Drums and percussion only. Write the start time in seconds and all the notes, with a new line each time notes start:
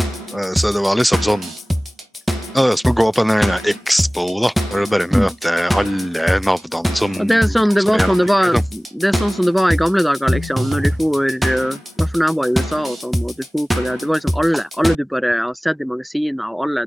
0.00 clap, shaker
0.14 closed hi-hat, shaker
0.28 closed hi-hat, shaker
0.43 closed hi-hat, shaker
0.56 kick, closed hi-hat, shaker
0.71 closed hi-hat, shaker
0.85 closed hi-hat, shaker
1.00 closed hi-hat, shaker
1.13 kick, snare, clap, closed hi-hat, shaker
1.28 closed hi-hat, shaker
1.42 open hi-hat, shaker
1.57 closed hi-hat, shaker
1.70 kick, closed hi-hat, shaker
1.86 closed hi-hat, shaker
1.99 closed hi-hat
2.15 closed hi-hat, shaker
2.28 kick, snare, clap, closed hi-hat, shaker
2.42 closed hi-hat, shaker
2.57 closed hi-hat, shaker
2.72 closed hi-hat, shaker
2.85 kick, closed hi-hat, shaker
3.00 closed hi-hat, shaker
3.14 closed hi-hat, shaker
3.29 closed hi-hat, shaker
3.42 kick, snare, clap, closed hi-hat, shaker
3.57 closed hi-hat, shaker
3.70 closed hi-hat, shaker
3.86 closed hi-hat, shaker
3.99 kick, closed hi-hat, shaker
4.14 closed hi-hat, shaker
4.28 closed hi-hat
4.43 closed hi-hat, shaker
4.56 kick, snare, clap, closed hi-hat, shaker
4.71 closed hi-hat, shaker
4.85 closed hi-hat, shaker
5.00 closed hi-hat, shaker
5.13 kick, closed hi-hat, shaker
5.28 closed hi-hat, shaker
5.42 closed hi-hat, shaker
5.57 closed hi-hat, shaker
5.70 kick, snare, clap, closed hi-hat, shaker
5.85 closed hi-hat, shaker
5.99 closed hi-hat, shaker
6.14 closed hi-hat, shaker
6.27 kick, closed hi-hat, shaker
6.43 closed hi-hat, shaker
6.57 closed hi-hat
6.72 closed hi-hat, shaker
6.85 kick, snare, clap, closed hi-hat, shaker
7.00 closed hi-hat, shaker
7.14 closed hi-hat, shaker
7.28 closed hi-hat, shaker
7.42 kick, closed hi-hat, shaker
7.57 closed hi-hat, shaker
7.70 closed hi-hat, shaker
7.86 closed hi-hat, shaker
7.99 kick, snare, clap, closed hi-hat, shaker
8.14 closed hi-hat, shaker
8.28 closed hi-hat, shaker
8.43 closed hi-hat, shaker
8.56 kick, closed hi-hat, shaker
8.72 closed hi-hat, shaker
8.85 closed hi-hat
9.00 closed hi-hat, shaker
9.13 kick, snare, clap, closed hi-hat, shaker
9.28 closed hi-hat, shaker
9.42 closed hi-hat, shaker
9.57 closed hi-hat, shaker
9.71 kick, closed hi-hat, shaker
9.86 closed hi-hat, shaker
9.99 closed hi-hat, shaker
10.15 closed hi-hat, shaker
10.28 kick, closed hi-hat, high tom, shaker
10.43 closed hi-hat, shaker
10.56 mid tom, open hi-hat, shaker
10.71 closed hi-hat, floor tom, shaker
10.85 kick, closed hi-hat, shaker
11.00 closed hi-hat, shaker
11.13 closed hi-hat, shaker
11.29 closed hi-hat, shaker
11.42 kick, snare, clap, closed hi-hat, shaker
11.57 closed hi-hat, shaker
11.71 closed hi-hat, shaker
11.86 closed hi-hat, shaker
11.99 kick, closed hi-hat, shaker
12.14 closed hi-hat, shaker
12.28 closed hi-hat, shaker
12.43 closed hi-hat, shaker
12.56 kick, snare, clap, closed hi-hat, shaker
12.71 closed hi-hat, shaker
12.85 open hi-hat, shaker
13.00 closed hi-hat, shaker
13.13 kick, closed hi-hat, shaker
13.29 closed hi-hat, shaker
13.42 closed hi-hat, shaker
13.57 closed hi-hat, shaker
13.70 kick, snare, clap, closed hi-hat, shaker
13.85 closed hi-hat, shaker
14.00 closed hi-hat, shaker
14.14 closed hi-hat, shaker
14.27 kick, closed hi-hat, shaker
14.43 closed hi-hat, shaker
14.56 closed hi-hat, shaker
14.71 closed hi-hat, shaker
14.84 kick, snare, clap, closed hi-hat, shaker